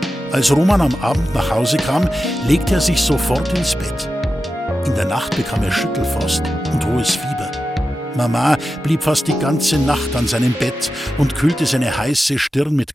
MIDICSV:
0, 0, Header, 1, 7, 480
1, 0, Start_track
1, 0, Key_signature, -6, "minor"
1, 0, Tempo, 882353
1, 1455, Time_signature, 4, 2, 24, 8
1, 6587, End_track
2, 0, Start_track
2, 0, Title_t, "Soft synth lead"
2, 0, Program_c, 0, 80
2, 0, Note_on_c, 0, 73, 92
2, 369, Note_off_c, 0, 73, 0
2, 748, Note_on_c, 0, 73, 85
2, 878, Note_on_c, 0, 75, 92
2, 886, Note_off_c, 0, 73, 0
2, 1230, Note_on_c, 0, 77, 95
2, 1238, Note_off_c, 0, 75, 0
2, 1472, Note_on_c, 0, 75, 101
2, 1480, Note_off_c, 0, 77, 0
2, 1600, Note_on_c, 0, 77, 100
2, 1608, Note_off_c, 0, 75, 0
2, 1840, Note_on_c, 0, 73, 87
2, 1848, Note_off_c, 0, 77, 0
2, 1951, Note_on_c, 0, 75, 94
2, 1959, Note_off_c, 0, 73, 0
2, 2423, Note_off_c, 0, 75, 0
2, 2433, Note_on_c, 0, 77, 104
2, 2560, Note_on_c, 0, 73, 90
2, 2568, Note_off_c, 0, 77, 0
2, 2801, Note_on_c, 0, 75, 94
2, 2809, Note_off_c, 0, 73, 0
2, 2911, Note_on_c, 0, 77, 110
2, 2919, Note_off_c, 0, 75, 0
2, 3383, Note_off_c, 0, 77, 0
2, 3392, Note_on_c, 0, 78, 124
2, 4801, Note_off_c, 0, 78, 0
2, 6587, End_track
3, 0, Start_track
3, 0, Title_t, "FM electric piano"
3, 0, Program_c, 1, 5
3, 0, Control_c, 1, 64, 127
3, 0, Note_on_c, 1, 54, 81
3, 0, Note_on_c, 1, 59, 73
3, 0, Note_on_c, 1, 61, 74
3, 0, Note_on_c, 1, 63, 71
3, 0, Note_on_c, 1, 70, 93
3, 66, Note_off_c, 1, 54, 0
3, 67, Note_off_c, 1, 59, 0
3, 69, Note_off_c, 1, 61, 0
3, 70, Note_off_c, 1, 63, 0
3, 72, Note_off_c, 1, 70, 0
3, 1213, Note_on_c, 1, 54, 76
3, 1217, Note_on_c, 1, 59, 76
3, 1219, Note_on_c, 1, 61, 71
3, 1222, Note_on_c, 1, 63, 71
3, 1226, Note_on_c, 1, 70, 82
3, 1371, Note_off_c, 1, 54, 0
3, 1373, Note_off_c, 1, 59, 0
3, 1374, Note_off_c, 1, 61, 0
3, 1376, Note_off_c, 1, 63, 0
3, 1378, Note_off_c, 1, 70, 0
3, 1452, Note_on_c, 1, 56, 75
3, 1455, Note_on_c, 1, 58, 71
3, 1459, Note_on_c, 1, 61, 72
3, 1462, Control_c, 1, 64, 0
3, 1462, Note_on_c, 1, 65, 74
3, 1466, Note_on_c, 1, 68, 74
3, 1498, Note_off_c, 1, 68, 0
3, 1499, Note_on_c, 1, 70, 86
3, 1560, Control_c, 1, 64, 127
3, 2063, Note_off_c, 1, 56, 0
3, 2064, Note_off_c, 1, 58, 0
3, 2066, Note_off_c, 1, 61, 0
3, 2068, Note_off_c, 1, 65, 0
3, 2086, Note_off_c, 1, 70, 0
3, 3134, Note_on_c, 1, 56, 76
3, 3137, Note_on_c, 1, 58, 73
3, 3139, Note_on_c, 1, 61, 71
3, 3143, Note_on_c, 1, 65, 75
3, 3146, Note_on_c, 1, 73, 87
3, 3291, Note_off_c, 1, 56, 0
3, 3293, Note_off_c, 1, 58, 0
3, 3294, Note_off_c, 1, 61, 0
3, 3296, Note_off_c, 1, 65, 0
3, 3297, Note_off_c, 1, 73, 0
3, 3373, Note_on_c, 1, 54, 77
3, 3376, Note_on_c, 1, 61, 72
3, 3379, Note_on_c, 1, 63, 74
3, 3383, Control_c, 1, 64, 0
3, 3383, Note_on_c, 1, 53, 69
3, 3386, Note_on_c, 1, 70, 86
3, 3463, Control_c, 1, 64, 127
3, 3983, Note_off_c, 1, 54, 0
3, 3984, Note_off_c, 1, 61, 0
3, 3986, Note_off_c, 1, 63, 0
3, 3988, Note_off_c, 1, 53, 0
3, 3990, Note_off_c, 1, 70, 0
3, 5055, Note_on_c, 1, 54, 91
3, 5056, Note_on_c, 1, 66, 96
3, 5058, Note_on_c, 1, 61, 85
3, 5061, Note_on_c, 1, 63, 82
3, 5064, Note_on_c, 1, 65, 80
3, 5066, Note_on_c, 1, 58, 73
3, 5066, Note_on_c, 1, 68, 105
3, 5212, Note_off_c, 1, 54, 0
3, 5214, Note_off_c, 1, 61, 0
3, 5215, Note_off_c, 1, 63, 0
3, 5216, Note_off_c, 1, 65, 0
3, 5218, Note_off_c, 1, 68, 0
3, 5284, Note_off_c, 1, 58, 0
3, 5297, Note_on_c, 1, 68, 102
3, 5298, Note_on_c, 1, 53, 55
3, 5301, Note_on_c, 1, 59, 50
3, 5302, Note_off_c, 1, 66, 0
3, 5302, Control_c, 1, 64, 0
3, 5306, Note_on_c, 1, 63, 65
3, 5307, Note_off_c, 1, 59, 0
3, 5307, Note_on_c, 1, 59, 79
3, 5395, Control_c, 1, 64, 127
3, 5724, Note_off_c, 1, 59, 0
3, 5739, Note_on_c, 1, 72, 76
3, 5754, Note_off_c, 1, 68, 0
3, 5774, Note_off_c, 1, 72, 0
3, 5775, Note_on_c, 1, 73, 103
3, 5784, Note_on_c, 1, 65, 75
3, 6238, Note_off_c, 1, 65, 0
3, 6256, Note_on_c, 1, 71, 91
3, 6267, Note_on_c, 1, 65, 76
3, 6269, Note_off_c, 1, 73, 0
3, 6587, Note_off_c, 1, 53, 0
3, 6587, Note_off_c, 1, 63, 0
3, 6587, Note_off_c, 1, 65, 0
3, 6587, Note_off_c, 1, 71, 0
3, 6587, End_track
4, 0, Start_track
4, 0, Title_t, "String section"
4, 0, Program_c, 2, 48
4, 0, Note_on_c, 2, 49, 78
4, 0, Note_on_c, 2, 59, 73
4, 0, Note_on_c, 2, 63, 87
4, 0, Note_on_c, 2, 70, 70
4, 1434, Note_off_c, 2, 59, 0
4, 1434, Note_off_c, 2, 63, 0
4, 1456, Note_on_c, 2, 56, 74
4, 1456, Note_on_c, 2, 68, 86
4, 3353, Note_off_c, 2, 49, 0
4, 3354, Note_off_c, 2, 70, 0
4, 3356, Note_off_c, 2, 56, 0
4, 3373, Note_on_c, 2, 51, 74
4, 3374, Note_on_c, 2, 49, 77
4, 3374, Note_on_c, 2, 63, 71
4, 5274, Note_off_c, 2, 68, 0
4, 5275, Note_off_c, 2, 49, 0
4, 5275, Note_off_c, 2, 51, 0
4, 5275, Note_off_c, 2, 63, 0
4, 5296, Note_on_c, 2, 49, 75
4, 5296, Note_on_c, 2, 59, 65
4, 5297, Note_on_c, 2, 65, 78
4, 5298, Note_on_c, 2, 56, 66
4, 6587, Note_off_c, 2, 49, 0
4, 6587, Note_off_c, 2, 56, 0
4, 6587, Note_off_c, 2, 59, 0
4, 6587, Note_off_c, 2, 65, 0
4, 6587, End_track
5, 0, Start_track
5, 0, Title_t, "Analog synth bass"
5, 0, Program_c, 3, 38
5, 258, Note_on_c, 3, 34, 51
5, 309, Note_off_c, 3, 34, 0
5, 385, Note_on_c, 3, 34, 91
5, 475, Note_off_c, 3, 34, 0
5, 626, Note_on_c, 3, 30, 99
5, 821, Note_off_c, 3, 30, 0
5, 976, Note_on_c, 3, 32, 50
5, 1028, Note_off_c, 3, 32, 0
5, 1105, Note_on_c, 3, 32, 89
5, 1195, Note_off_c, 3, 32, 0
5, 1344, Note_on_c, 3, 32, 85
5, 1434, Note_off_c, 3, 32, 0
5, 1456, Note_on_c, 3, 34, 112
5, 2154, Note_off_c, 3, 34, 0
5, 2177, Note_on_c, 3, 29, 49
5, 2228, Note_off_c, 3, 29, 0
5, 2305, Note_on_c, 3, 29, 98
5, 2395, Note_off_c, 3, 29, 0
5, 2418, Note_on_c, 3, 41, 50
5, 2469, Note_off_c, 3, 41, 0
5, 2547, Note_on_c, 3, 41, 88
5, 2742, Note_off_c, 3, 41, 0
5, 2898, Note_on_c, 3, 42, 50
5, 2949, Note_off_c, 3, 42, 0
5, 3028, Note_on_c, 3, 42, 91
5, 3117, Note_off_c, 3, 42, 0
5, 3266, Note_on_c, 3, 37, 90
5, 3379, Note_on_c, 3, 39, 112
5, 3387, Note_off_c, 3, 37, 0
5, 3573, Note_off_c, 3, 39, 0
5, 3619, Note_on_c, 3, 39, 102
5, 3813, Note_off_c, 3, 39, 0
5, 4100, Note_on_c, 3, 37, 52
5, 4150, Note_off_c, 3, 37, 0
5, 4227, Note_on_c, 3, 37, 89
5, 4316, Note_off_c, 3, 37, 0
5, 5299, Note_on_c, 3, 37, 98
5, 5599, Note_off_c, 3, 37, 0
5, 5907, Note_on_c, 3, 32, 46
5, 5951, Note_off_c, 3, 32, 0
5, 6018, Note_on_c, 3, 32, 94
5, 6213, Note_off_c, 3, 32, 0
5, 6498, Note_on_c, 3, 34, 45
5, 6549, Note_off_c, 3, 34, 0
5, 6587, End_track
6, 0, Start_track
6, 0, Title_t, "Downlifter"
6, 0, Program_c, 4, 103
6, 5295, Note_on_c, 4, 60, 77
6, 6587, Note_off_c, 4, 60, 0
6, 6587, End_track
7, 0, Start_track
7, 0, Title_t, "Drums"
7, 14, Note_on_c, 9, 38, 116
7, 14, Note_on_c, 9, 42, 81
7, 68, Note_off_c, 9, 38, 0
7, 68, Note_off_c, 9, 42, 0
7, 254, Note_on_c, 9, 42, 60
7, 309, Note_off_c, 9, 42, 0
7, 384, Note_on_c, 9, 36, 94
7, 438, Note_off_c, 9, 36, 0
7, 493, Note_on_c, 9, 42, 58
7, 548, Note_off_c, 9, 42, 0
7, 625, Note_on_c, 9, 36, 100
7, 679, Note_off_c, 9, 36, 0
7, 972, Note_on_c, 9, 37, 108
7, 972, Note_on_c, 9, 38, 123
7, 973, Note_on_c, 9, 42, 73
7, 1027, Note_off_c, 9, 37, 0
7, 1027, Note_off_c, 9, 38, 0
7, 1028, Note_off_c, 9, 42, 0
7, 1104, Note_on_c, 9, 36, 85
7, 1158, Note_off_c, 9, 36, 0
7, 1214, Note_on_c, 9, 46, 73
7, 1268, Note_off_c, 9, 46, 0
7, 1454, Note_on_c, 9, 36, 119
7, 1454, Note_on_c, 9, 42, 74
7, 1508, Note_off_c, 9, 42, 0
7, 1509, Note_off_c, 9, 36, 0
7, 1696, Note_on_c, 9, 42, 39
7, 1750, Note_off_c, 9, 42, 0
7, 1760, Note_on_c, 9, 42, 48
7, 1814, Note_off_c, 9, 42, 0
7, 1825, Note_on_c, 9, 42, 59
7, 1879, Note_off_c, 9, 42, 0
7, 1879, Note_on_c, 9, 42, 71
7, 1933, Note_off_c, 9, 42, 0
7, 1934, Note_on_c, 9, 38, 108
7, 1934, Note_on_c, 9, 42, 77
7, 1989, Note_off_c, 9, 38, 0
7, 1989, Note_off_c, 9, 42, 0
7, 2174, Note_on_c, 9, 42, 59
7, 2229, Note_off_c, 9, 42, 0
7, 2304, Note_on_c, 9, 36, 94
7, 2359, Note_off_c, 9, 36, 0
7, 2417, Note_on_c, 9, 42, 58
7, 2471, Note_off_c, 9, 42, 0
7, 2894, Note_on_c, 9, 37, 105
7, 2894, Note_on_c, 9, 38, 123
7, 2895, Note_on_c, 9, 42, 76
7, 2949, Note_off_c, 9, 37, 0
7, 2949, Note_off_c, 9, 38, 0
7, 2950, Note_off_c, 9, 42, 0
7, 3025, Note_on_c, 9, 36, 90
7, 3080, Note_off_c, 9, 36, 0
7, 3135, Note_on_c, 9, 42, 69
7, 3190, Note_off_c, 9, 42, 0
7, 3378, Note_on_c, 9, 42, 74
7, 3433, Note_off_c, 9, 42, 0
7, 3508, Note_on_c, 9, 37, 62
7, 3563, Note_off_c, 9, 37, 0
7, 3618, Note_on_c, 9, 42, 61
7, 3673, Note_off_c, 9, 42, 0
7, 3857, Note_on_c, 9, 38, 107
7, 3857, Note_on_c, 9, 42, 82
7, 3911, Note_off_c, 9, 38, 0
7, 3911, Note_off_c, 9, 42, 0
7, 4098, Note_on_c, 9, 42, 62
7, 4152, Note_off_c, 9, 42, 0
7, 4226, Note_on_c, 9, 36, 92
7, 4280, Note_off_c, 9, 36, 0
7, 5296, Note_on_c, 9, 42, 66
7, 5350, Note_off_c, 9, 42, 0
7, 5536, Note_on_c, 9, 42, 60
7, 5591, Note_off_c, 9, 42, 0
7, 5777, Note_on_c, 9, 26, 99
7, 5777, Note_on_c, 9, 42, 75
7, 5831, Note_off_c, 9, 26, 0
7, 5831, Note_off_c, 9, 42, 0
7, 6015, Note_on_c, 9, 42, 56
7, 6069, Note_off_c, 9, 42, 0
7, 6254, Note_on_c, 9, 42, 53
7, 6309, Note_off_c, 9, 42, 0
7, 6493, Note_on_c, 9, 42, 66
7, 6547, Note_off_c, 9, 42, 0
7, 6587, End_track
0, 0, End_of_file